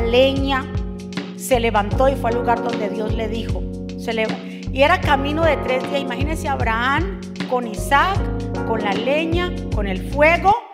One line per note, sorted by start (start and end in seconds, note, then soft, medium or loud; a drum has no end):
0.00 1.11 F1 medium
0.00 1.91 F#3 medium
0.00 1.95 A#3 medium
0.00 1.95 F4 medium
0.00 1.94 G#4 loud
0.22 closed hi-hat soft
0.22 shaker soft
0.36 kick loud
0.36 closed hi-hat medium
0.36 shaker medium
0.61 shaker soft
0.75 kick medium
0.75 closed hi-hat medium
0.99 closed hi-hat soft
0.99 shaker medium
1.13 closed hi-hat medium
1.13 shaker medium
1.17 finger snap medium
1.17 snare loud
1.37 shaker soft
1.51 1.89 G1 medium
1.51 closed hi-hat medium
1.76 closed hi-hat soft
1.76 shaker medium
1.91 2.52 G#1 loud
1.91 2.23 F#3 medium
1.91 2.24 B3 medium
1.91 2.24 C#4 medium
1.91 kick loud
1.91 closed hi-hat medium
1.91 shaker medium
1.95 2.25 A#4 medium
2.17 shaker soft
2.29 2.48 F#3 loud
2.29 2.49 B3 medium
2.29 2.49 C#4 medium
2.29 closed hi-hat medium
2.33 2.50 A#4 loud
2.53 3.68 F#3 medium
2.53 3.69 B3 medium
2.53 3.70 C#4 medium
2.53 closed hi-hat soft
2.53 shaker soft
2.58 3.70 A#4 medium
2.69 snare loud
2.69 closed hi-hat loud
2.69 shaker medium
2.74 finger snap loud
2.94 shaker medium
3.09 4.22 F#1 medium
3.09 kick loud
3.09 closed hi-hat medium
3.34 closed hi-hat soft
3.34 shaker medium
3.49 kick loud
3.49 closed hi-hat medium
3.49 shaker medium
3.73 shaker soft
3.89 closed hi-hat medium
4.11 closed hi-hat soft
4.11 shaker medium
4.25 closed hi-hat medium
4.25 shaker medium
4.29 finger snap medium
4.29 snare loud
4.50 shaker soft
4.63 closed hi-hat medium
4.67 5.01 F1 medium
4.87 closed hi-hat soft
4.87 shaker medium
5.03 5.63 F#1 loud
5.03 5.35 F#3 medium
5.03 5.35 A#3 medium
5.03 5.36 F4 medium
5.03 kick loud
5.03 closed hi-hat medium
5.03 shaker medium
5.08 5.37 G#4 loud
5.30 shaker medium
5.41 5.60 F#3 loud
5.41 5.61 A#3 medium
5.41 5.61 F4 medium
5.41 kick medium
5.41 closed hi-hat medium
5.46 5.62 G#4 medium
5.66 6.80 F#3 medium
5.66 6.81 A#3 medium
5.66 6.82 F4 medium
5.66 closed hi-hat soft
5.66 shaker soft
5.70 6.83 G#4 medium
5.80 snare loud
5.80 closed hi-hat medium
5.80 shaker medium
5.85 finger snap loud
6.07 shaker soft
6.21 7.34 F1 medium
6.21 kick loud
6.21 closed hi-hat medium
6.46 closed hi-hat soft
6.46 shaker soft
6.60 kick loud
6.60 closed hi-hat medium
6.60 shaker medium
6.85 shaker soft
6.98 kick loud
6.98 closed hi-hat medium
7.23 closed hi-hat soft
7.23 shaker medium
7.36 closed hi-hat medium
7.36 shaker medium
7.40 finger snap medium
7.40 snare loud
7.62 7.77 F4 medium
7.62 7.77 C#5 medium
7.62 shaker soft
7.74 8.13 G1 medium
7.74 8.00 F#4 medium
7.74 8.00 D#5 medium
7.74 closed hi-hat medium
7.99 8.39 G#4 soft
7.99 8.38 F5 medium
7.99 closed hi-hat soft
7.99 shaker soft
8.14 8.75 G#1 loud
8.14 8.47 F#3 medium
8.14 8.47 B3 medium
8.14 kick loud
8.14 closed hi-hat medium
8.14 shaker medium
8.19 8.48 C#4 medium
8.19 8.49 A#4 loud
8.40 closed hi-hat soft
8.40 shaker soft
8.54 8.72 F#3 medium
8.54 8.73 B3 medium
8.54 8.73 C#4 loud
8.54 closed hi-hat medium
8.54 shaker medium
8.58 8.74 A#4 loud
8.77 9.92 F#3 medium
8.77 9.93 B3 medium
8.77 9.94 C#4 medium
8.77 closed hi-hat soft
8.77 shaker soft
8.82 9.94 D#4 medium
8.92 snare loud
8.92 closed hi-hat loud
8.92 shaker medium
8.97 finger snap medium
9.18 shaker medium
9.33 9.68 F#1 medium
9.33 kick medium
9.33 closed hi-hat medium
9.33 shaker soft
9.57 closed hi-hat soft
9.57 shaker medium
9.72 10.08 G#1 medium
9.72 kick medium
9.72 closed hi-hat medium
9.72 shaker medium
9.96 closed hi-hat soft
9.96 shaker medium
10.10 10.47 A#1 medium
10.10 closed hi-hat medium
10.10 shaker medium
10.35 closed hi-hat soft
10.35 shaker medium
10.48 closed hi-hat medium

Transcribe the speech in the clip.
leña, se levantó y fue al lugar donde Dios le dijo. Se y era camino de tres días. Imagínense Abraham con Isaac, con la leña, con el fuego,